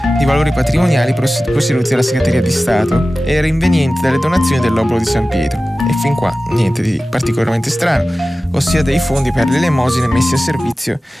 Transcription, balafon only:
Already playing: C5
0.04 A#3 G#5
0.16 F5
0.28 G5
0.40 D#5
0.52 F5
0.64 D5
0.76 F4 D#5
0.88 C5
1.00 D5
1.12 D#5
1.24 C5
1.36 D5
1.48 F4 A#4
1.60 C5
1.72 A#4
1.84 G#4
1.96 G4
2.08 C5
2.20 A#4 D5
2.32 C5
2.44 A#4
2.56 G#4
2.67 G4
2.80 F4
2.92 F3
3.16 C5
3.64 C4
4.11 A#4
4.35 C4
4.59 D#5
4.83 F4
5.07 G#4
5.31 C5
5.80 A#3
6.03 F5
6.51 F4
6.99 D#5
7.23 F4
7.47 G#5
7.71 A#4
7.95 D5
8.19 F5
8.67 F3
8.91 C5
9.39 C4
9.87 A#4
10.12 C4
10.59 F4

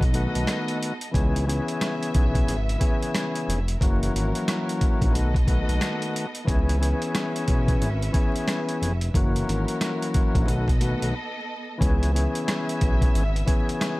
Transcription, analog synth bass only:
Already playing: B1
0.35 B1
1.15 C#2
2.15 B1
2.48 G#1
3.48 F1
3.81 F#1
4.15 G#1
5.02 A#1
5.15 B1
5.69 B1
6.48 C#2
7.48 B1
7.82 G#1
8.82 F1
9.15 F#1
9.48 G#1
10.35 A#1
10.48 B1
11.02 B1
11.81 C#2
12.82 B1
13.15 G#1

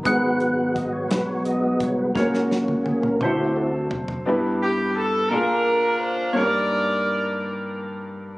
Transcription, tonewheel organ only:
0.06 G#3 B3 F#4 F#5
0.40 F#5
0.75 D#5
0.93 C#5
1.08 B4
1.26 C#5
1.45 D#5
1.64 D#5
1.83 C#5
1.99 B4
2.15 A#3 C#4 F#4 A#4
2.48 F#4
2.84 G#4
3.02 A#4
3.22 C4 E4 F#4 C5
3.56 A4

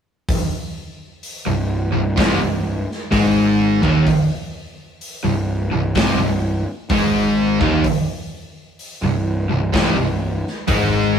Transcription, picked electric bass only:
1.47 C1
1.93 C1
2.18 C1
2.41 C1
3.13 G#1
3.83 D#1
5.24 C1
5.71 C1
5.96 C1
6.19 C1
6.90 G#1
7.61 D#1
9.02 C1
9.50 C1
9.74 C1
9.97 C1
10.68 G#1

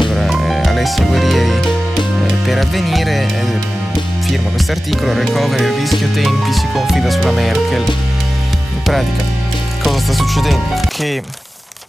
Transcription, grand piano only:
0.29 B5
0.34 C6
0.50 G5
0.67 F5
0.85 G5
0.98 G3 G#3 D#4 F5
1.17 C5
1.33 A#4
1.49 C5
1.66 A#4
1.96 G3 C4 D#4 C5
2.92 F#5
2.97 G5
4.91 G#3 C4 D4 C5
5.27 A#4
5.59 G#4
6.26 C#6
6.42 A#5
6.58 A5
6.75 G#5
6.93 F#5
7.08 C#5
7.24 A#4
7.53 A4
7.57 A#4
8.86 G3 C#4 F4
10.20 C#6
10.37 A#5
10.51 G3 C#4 F4 A#5
10.72 F#5

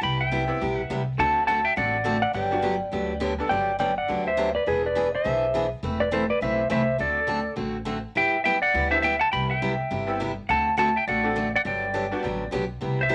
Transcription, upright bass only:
0.02 C2
0.61 B1
0.90 C2
1.18 D2
1.77 A1
2.34 G1
2.93 D2
3.51 G1
4.09 D2
4.68 E1
5.25 B1
5.83 E1
6.41 B1
6.71 C2
7.00 D2
7.58 A1
8.16 G1
8.74 D2
9.33 C2
9.91 G1
10.49 D2
11.07 A1
11.65 G1
12.25 A1
12.53 B1
12.82 C2
13.11 E2

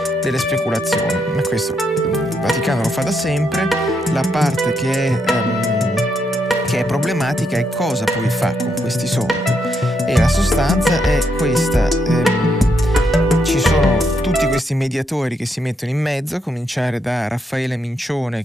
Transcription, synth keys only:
Already playing: D5
0.39 D5
1.09 B4
1.78 A4
2.13 G4
3.53 G4
3.88 A4
4.57 B4
5.27 E5
5.97 D5
9.46 E5
10.15 D5
10.85 B4
11.55 B4
12.25 A4
12.94 B4
13.64 D5
14.34 E5

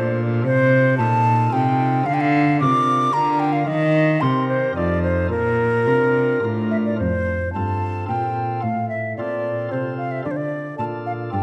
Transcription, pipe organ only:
Already playing: A#2 D4 F4 A4
0.44 C3
1.00 A#2 D#4 F4 A4
1.53 C3 D#4 F4 A4
2.08 D3
2.61 C3 D4 F4 A#4
3.15 D3 D4 F4 A#4
3.68 D#3
4.21 C3 C4 G4 A#4
4.76 F2 D#4 F4 A4
5.30 A#2
5.87 C3 D4 F4 A#4
6.43 A2 D4 F4 A#4
7.00 F2
7.55 G2 C4 F4 A4
8.09 A#2 C4 F4 A4
8.65 A2
9.18 A#2 C4 F4 A4
9.72 C3 C4 F4 A4
10.26 D3
10.79 A#2 D4 F4 A4
11.33 G2 D4 F4 A4

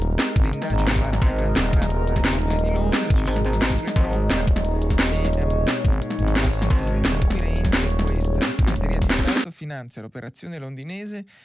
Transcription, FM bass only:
Already playing: D#1
0.36 G#1
0.70 G#1
1.56 D#1
3.10 G#1
4.30 D#1
5.85 G#1
6.19 G#1
7.05 D#1
8.59 G#1
8.76 D#1

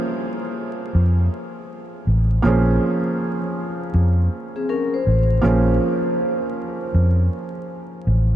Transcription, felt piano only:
Already playing: F3 A#3 C#4 G#4 C5
2.42 F3 A#3 C#4
2.47 G#4 C5
5.42 F3 A#3 C#4 G#4
5.47 C5

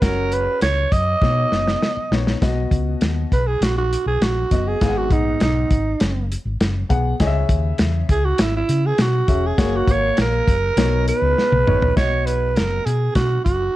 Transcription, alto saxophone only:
0.02 A#4
0.33 B4
0.62 C#5
0.92 D#5
3.33 B4
3.47 G#4
3.63 F#4
3.78 F#4
4.07 G#4
4.23 F#4
4.68 G#4
4.97 F#4
5.13 D#4
5.43 D#4
8.11 G#4
8.25 F#4
8.42 E4
8.56 E4
8.86 G#4
9.01 F#4
9.46 G#4
9.76 F#4
9.92 C#5
10.21 A#4
11.09 B4
11.97 C#5
12.26 B4
12.56 A#4
12.86 G#4
13.15 F#4
13.45 F#4

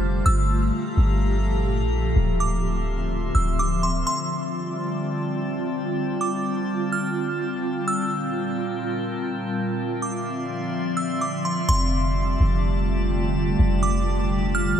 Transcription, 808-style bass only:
Already playing: F1
0.26 G1
0.97 G1
1.81 A#1
2.16 D1
3.35 D1
11.69 F1
12.40 F1
13.59 F1

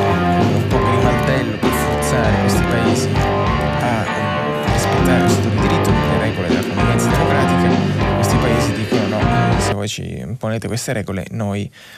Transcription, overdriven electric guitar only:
0.09 F3 C4 F4
0.40 G2 D3
0.71 G2 D3 G3
1.02 D3 A3 D4
1.33 muted overdriven electric guitar stroke
1.63 D3 A3 D4
2.22 G2 D3 G3
2.52 F3 C4 F4
2.85 G2 D3
3.14 G2 D3 G3
3.44 D3 A3 D4
3.77 muted overdriven electric guitar stroke
4.06 D3 A3 D4
4.65 G2 D3 G3
4.96 F3 C4 F4
5.26 G2 D3
5.56 G2 D3 G3
5.85 D3 A3 D4
6.17 muted overdriven electric guitar stroke
6.78 A#2 F3 A#3
7.06 G2 D3 G3
7.38 F3 C4 F4
7.68 G2 D3
7.99 G2 D3 G3
8.29 D3 A3 D4
8.62 muted overdriven electric guitar stroke
9.21 A#2 F3 A#3
9.51 G2 D3 G3

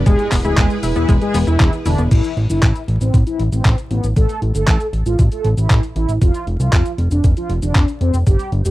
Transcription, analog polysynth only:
0.06 G#3 G#4
0.45 G#3 G#4
0.96 E3 E4
1.22 G#3 G#4
1.47 E3 E4
1.86 D3 D4
2.11 E4
2.50 E4
3.01 C4
3.27 E4
3.52 C4
3.91 B3
4.16 A4
4.55 A4
5.06 F4
5.32 A4
5.57 E4
5.96 E4
6.22 F4
6.60 F4
7.11 D4
7.37 F4
7.63 D4
8.01 C4
8.27 G4
8.65 G4

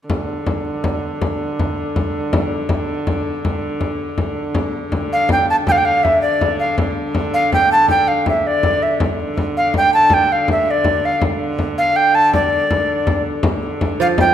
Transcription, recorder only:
5.13 F5
5.32 G5
5.50 A5
5.68 F5 G5
5.78 G5
5.85 F5
6.03 E5
6.22 D5
6.59 F5
7.34 F5
7.53 G5
7.72 A5
7.90 G5
8.08 F5
8.29 E5
8.47 D5
8.83 E5
9.57 F5
9.77 G5
9.94 A5
10.14 G5
10.32 F5
10.52 E5
10.71 D5
11.05 F5
11.78 F5
11.96 G5
12.15 A5
12.35 D5
14.01 F5
14.20 G5

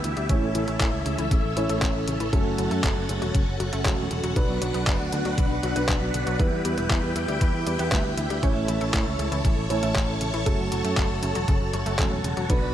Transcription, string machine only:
Already playing: B3 E4 G4 E5
0.30 C#4 A4
2.33 F#4 F#5
4.36 D4 B4
6.39 E4 G4 G5
8.43 A4 C#5 A5
10.47 F#4
12.50 B4 D5 B5

